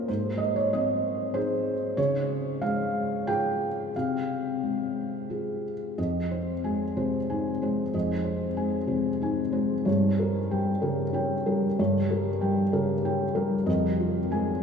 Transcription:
Already playing: A#2 A#3 C#4 F4 A#4 C#5 D#5 F5
0.08 G#2 C5
0.38 D#5
0.56 C#5
0.73 C4 D#5
1.34 D#4 G#4 C5
1.97 C#3 C#5
2.62 G#3 F5
3.27 F4 G#4 G5
3.96 C3 F5
4.63 G#3
5.30 F4 G#4
5.98 F2 D#5
6.31 C5
6.64 G#3 G#5
6.97 C3 C5
7.30 D#4 G#5
7.62 G#3 C5
7.94 F2 D#5
8.25 C5
8.57 G#3 G#5
8.87 C3 C5
9.21 D#4 G#5
9.52 G#3 C5
9.85 G2 C#5
10.19 A#4
10.51 G3 G5
10.82 C#3 A#4
11.13 C#4 G5
11.46 G3 A#4
11.79 G2 C#5
12.11 A#4
12.41 G3 G5
12.73 C#3 A#4
13.05 C#4 G5
13.35 G3 A#4
13.66 F2 D#5
14.00 F4
14.30 G#3 G#5

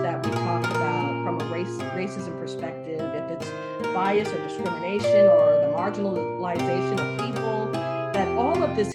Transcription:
Already playing: C3 E4
0.24 A#2 G#4
0.32 G#4 A#4
0.62 F3 A#4
0.71 G#4 A#4
1.00 C#4
1.40 F4 G#4
1.79 C3 G4
2.19 G3
2.59 C4
2.99 E4
3.40 D#3 C5
3.79 A#3
3.84 A#4
4.05 G#4
4.19 D#3
4.25 G4
4.59 A#3
4.66 A#4
4.99 A#2
5.04 D5
5.39 F3
5.78 D4
6.16 A#4
6.55 C3
6.59 G4
6.94 G3 A#4
7.19 G#4
7.33 A#3 G4
7.73 E4 G#4
8.14 F2 G4
8.54 C3 F4

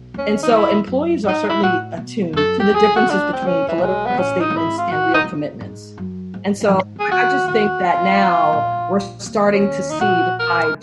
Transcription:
Already playing: B1
0.14 D#2 C#4
0.43 D#4
0.51 E2
0.56 E4
0.87 F#2
1.24 G#2
1.28 D#4
1.49 E4
1.60 A2 F#4
1.97 B2
2.33 F#2 A4
2.60 G4
2.70 E2
2.75 G#4
2.96 F#4
3.06 D2
3.10 D4
3.33 C4
3.42 C#2
3.46 C#4
3.68 E3
3.78 B1
3.83 G#3
4.06 B3
4.14 A1
4.19 C#4
4.40 D#4
4.50 G#1
4.56 E4
4.78 F4
4.88 A1 F#4
5.14 D#4
5.24 C#2
5.61 G#2
5.98 F#2
6.34 G#2
6.96 D#2 G#4
7.08 D#2 F#4
7.44 D#2 F#4
7.80 F2
7.85 F4
8.40 muted upright bass stroke
8.53 A#1
9.26 D#2
9.53 C#4
9.90 D#4
10.00 A#1 F#4
10.39 A#4

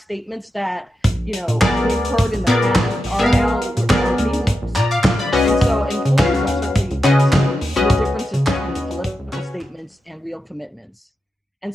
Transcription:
1.04 A#1, kick, closed hi-hat
1.33 closed hi-hat
1.48 A#2, closed hi-hat
1.61 A#1 B3 G#4 A#4 D5, kick, snare, clap
1.77 closed hi-hat
1.90 D2, closed hi-hat
2.05 closed hi-hat
2.18 kick, closed hi-hat
2.34 A#1, closed hi-hat
2.47 A#2 B3 G#4 A#4 D5, clap, closed hi-hat
2.62 closed hi-hat
2.75 A#2, kick, snare, clap
2.90 closed hi-hat
3.04 A#1, open hi-hat
3.19 G#1 B3 G#4 A#4 E5, closed hi-hat
3.26 F5
3.33 A#1, kick, closed hi-hat
3.48 closed hi-hat
3.62 closed hi-hat
3.77 A#2, closed hi-hat
3.89 A#1 B3 G#4 A#4 D5, kick, snare, clap
4.05 closed hi-hat
4.18 D2, closed hi-hat
4.33 closed hi-hat
4.47 kick, closed hi-hat
4.62 A#1
4.75 A#2 D5 A#5, clap, closed hi-hat
4.91 F5 D6, closed hi-hat
5.04 A#2, kick, snare, clap
5.19 D5 B5, closed hi-hat
5.32 C#2 C#4 F#4 B4 D#5, open hi-hat
5.48 B1, closed hi-hat
5.61 C#2, kick, closed hi-hat
5.90 closed hi-hat
6.05 C#3, closed hi-hat
6.18 C#2 C#4 F#4 B4 F5, kick, snare, clap
6.34 closed hi-hat
6.47 D#2, closed hi-hat
6.62 closed hi-hat
6.76 kick, closed hi-hat
6.91 C#2, closed hi-hat
7.04 C#3 C#4 F#4 B4 D#5, clap, closed hi-hat
7.20 closed hi-hat
7.32 C#3, kick, snare, clap
7.61 D#2, open hi-hat
7.76 B1 C#4 F#4 B4 D#5, closed hi-hat
7.90 C#2, kick, closed hi-hat
8.05 closed hi-hat
8.19 closed hi-hat
8.33 C#3, closed hi-hat
8.47 C#2 C#4 F4 B4 D#5, kick, snare, clap
8.54 F#4
8.75 D#2, closed hi-hat
8.91 closed hi-hat
9.04 kick, closed hi-hat
9.19 C#2
9.32 C#3 C#4 F#4 B4 C#5, clap, closed hi-hat
9.48 closed hi-hat
9.61 C#3, kick, snare, clap
9.77 snare
9.90 D#2, snare
10.05 B1 C#4 F#4 B4 D#5, snare

